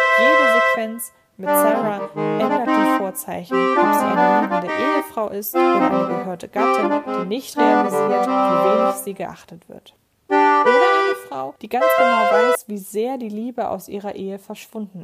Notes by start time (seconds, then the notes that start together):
Already playing: C5 E5
1.46 G3 D4
1.73 G#3 C4
1.81 D#3 G#3
1.97 D#3 G3
2.16 D#3 G#3
2.40 G#3 C4
2.49 G#3 D4
2.66 C4 D#4
3.51 C4 G4
3.76 D4 F4
3.83 G#3 D4
3.98 G#3 C4
4.15 B3 D4
4.41 C4 D#4
4.50 D4 F4
4.67 D#4 G4
5.55 C4 F4
5.79 C4 D#4
5.89 G3 C4
6.07 G3 B3
6.57 C4 G4
6.82 D4 F4
6.89 G#3 D4
7.06 G#3 C4
7.57 B3 D4
7.83 G3 B3
7.91 D3 G3
8.08 G3 B3
8.26 G3 C4
10.31 D4 G4
10.65 G4 B4
11.81 C5 E5
11.98 C5 F5
12.31 B4 E5